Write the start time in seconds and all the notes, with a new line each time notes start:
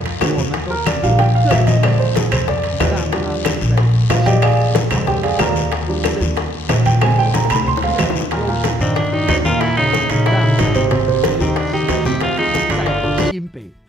Already playing: F2
0.05 high bongo, high conga, high timbale
0.20 D#2, high bongo, low bongo, high conga, high timbale, low timbale, short guiro, claves
0.38 high conga, short guiro
0.54 high bongo, high conga, high timbale, long guiro
0.70 A#4, high conga
0.86 D5, high bongo, high conga, high timbale, low timbale, short guiro, claves
1.02 A#1 F3 G3 D4 F5, high conga, short guiro
1.19 G5, high bongo, high conga, high timbale, long guiro
1.35 F5, high conga
1.50 A#1 E5, high bongo, low bongo, high conga, high timbale, low timbale, short guiro, claves
1.67 D#5, high conga, high timbale, short guiro
1.83 D3 G#3 C4 D5, high bongo, high conga, high timbale, long guiro, claves
2.00 C5, high bongo, high conga
2.15 G#4, high bongo, high conga, high timbale, low timbale, short guiro
2.31 F2 C5, high bongo, high conga, low conga, high timbale, short guiro, claves
2.48 D5, high bongo, high conga, low conga, long guiro
2.64 high bongo, high conga, high timbale
2.80 D#2, high bongo, low bongo, high conga, high timbale, low timbale, short guiro, claves
2.96 short guiro
3.13 F3 G3 D4, high bongo, high conga, high timbale, long guiro
3.30 high conga
3.45 high bongo, high conga, high timbale, low timbale, short guiro, claves
3.61 A#1, high conga, short guiro
3.77 high bongo, high conga, high timbale, long guiro
3.94 high conga
4.10 A#1 F4 F5, high bongo, low bongo, high conga, high timbale, low timbale, short guiro, claves
4.26 G4 D5 D#5 G5, high conga, high timbale, short guiro
4.42 G#4 D5 F5 G#5, high bongo, high conga, high timbale, long guiro, claves
4.59 high bongo, high conga
4.75 high bongo, high conga, high timbale, low timbale, short guiro
4.90 F2 D3 G#3 C4, high bongo, high conga, low conga, high timbale, short guiro, claves
5.07 G4 G5, high bongo, high conga, low conga, long guiro
5.23 G#4 D5 F5 G#5, high bongo, high conga, high timbale
5.38 D#2 A#4 D5 F5 A#5, high bongo, low bongo, high conga, high timbale, low timbale, short guiro, claves
5.56 short guiro
5.72 high bongo, high conga, high timbale, long guiro
5.88 F3 G3 D4, high conga
6.04 high bongo, high conga, high timbale, low timbale, short guiro, claves
6.20 D#2, high conga, short guiro
6.37 high bongo, high conga, high timbale, long guiro
6.54 high conga
6.68 A#1, high bongo, low bongo, high conga, high timbale, low timbale, short guiro, claves
6.86 G5, high conga, high timbale, short guiro
7.01 D3 G#3 C4 G#5, high bongo, high conga, high timbale, long guiro, claves
7.18 G5, high bongo, high conga
7.34 A#5, high bongo, high conga, high timbale, low timbale, short guiro
7.45 high bongo
7.50 D2 B5, high conga, low conga, high timbale, short guiro, claves
7.56 high bongo
7.66 C6, high conga, low conga, long guiro
7.77 low bongo
7.82 D3 G#3 C4 F5, high conga, high timbale
7.99 D#2, high conga, high timbale, low timbale, short guiro, claves
8.10 low bongo
8.16 short guiro
8.21 low bongo
8.31 A#2 A#3 A#4, high bongo, high conga, high timbale, long guiro
8.48 A#2 A#3 A#4, high bongo, high conga
8.64 high bongo, high conga, high timbale, low timbale, short guiro
8.79 G2 D#3 C4 D4 D#4, high conga, short guiro
8.96 D4, high bongo, high conga, high timbale, long guiro
9.13 D#3 D4 D#4, high bongo, high conga
9.28 D#2 D#4, high bongo, low bongo, high conga, high timbale, low timbale, short guiro
9.45 A#2 A#3 F4 A#4, high bongo, high conga, short guiro
9.61 E4, high bongo, high conga, high timbale, long guiro
9.77 C#3 C#4 D#4, high bongo, high conga, high timbale
9.93 high bongo, high conga, low timbale, short guiro
10.10 A#1 C#3 C#4 D#4, high timbale, short guiro
10.26 E4, high bongo, high conga, high timbale, long guiro
10.42 C#3 C#4 D#4, high bongo, high conga
10.58 G#1 D#4, high bongo, low bongo, high conga, high timbale, low timbale, short guiro
10.75 C3 C4 C5, high bongo, high conga, high timbale, short guiro
10.91 C3 C4 C5, high bongo, high conga, high timbale, long guiro
11.07 C3 C4 C5, high bongo, high conga
11.23 high bongo, high conga, high timbale, low timbale, short guiro
11.40 D#2 D#3 C4 D#4 G4, high conga, short guiro
11.56 D4, high bongo, high conga, high timbale, long guiro
11.73 D#3 D#4 G4, high bongo, high conga
11.88 D2, high bongo, low bongo, high conga, high timbale, low timbale, short guiro
12.05 C3 C4 G4 C5, high bongo, high conga, short guiro
12.21 F4, high bongo, high conga, high timbale, long guiro
12.37 F3 D#4 F4 G#4, high bongo, high conga, high timbale
12.54 high bongo, high conga, low timbale, short guiro
12.69 G1 D3 D4 F4, high timbale, short guiro
12.86 F4, high bongo, high conga, high timbale, long guiro
13.03 D3 D4 F4, high bongo, high conga
13.18 C2 D4, high bongo, low bongo, high conga, high timbale, low timbale, short guiro